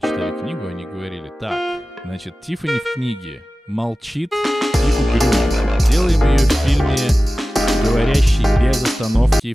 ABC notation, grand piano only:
X:1
M:4/4
L:1/16
Q:"Swing 16ths" 1/4=102
K:Bbmix
V:1 name="Grand piano"
[B,CEG]16 | z16 | [B,DFA]3 [B,DFA]6- [B,DFA] [B,DFA] z3 [A,EFG]2- | [A,EFG]3 [A,EFG]6 [A,EFG] [A,EFG] z4 [A,EFG] |]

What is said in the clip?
читали книгу, они говорили, так, значит, Тиффани в книге молчит и угрюмая. Делаем ее в фильме говорящий без остановки